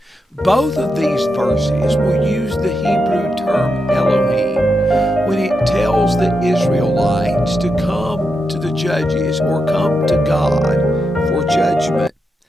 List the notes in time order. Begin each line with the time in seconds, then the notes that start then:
0.38 D#2 A#4
0.76 G3 A#3 G4 D#5
1.03 D5
1.15 G3 A#3 G4
1.40 C5
1.48 D2 D5
1.82 G#3 A#3 F4 C5
1.99 A#4
2.18 G#3 A#3 F4
2.51 D#2 A#4
2.85 G3 A#3 D#4 F5
3.11 D#5
3.23 G3 A#3 D#4
3.47 D5
3.54 C2 D#5
3.89 G3 C4 D#4 D5
4.06 C5
4.24 G3 C4 D#4
4.56 G#1 C5
4.90 G#3 C4 D#4 F5
5.16 D#5
5.27 G#3 C4 D#4
5.50 D5
5.59 A#1 D5
5.93 F3 B3 G#4 G5
6.19 F5
6.30 F3 B3 G#4
6.53 D5
6.61 C2 D#3 C4 G4 C5
6.97 G#1 F3 C4 G#4 F5
7.26 D#5
7.34 A#1 F3 A#3 G#4 D5
7.75 D#2 D5
8.18 D#3 A#3 G4 D#5
8.64 D#3 A#3 G4
9.01 D#2 A#4
9.40 D#3 A#3 G4 D#5
9.67 D5
9.78 D#3 A#3 G4
9.85 A#4
10.03 C5
10.10 D2 D5
10.45 F3 A#3 G#4 C5
10.63 A#4
10.83 F3 A#3 G#4
11.15 D#2 A#4
11.48 D#3 A#3 G4 F5
11.77 D#5
11.87 D#3 A#3 G4
11.94 C5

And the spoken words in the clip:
Both of these verses will use the Hebrew term Elohim when it tells the Israelites to come to the judges or come to God for judgment.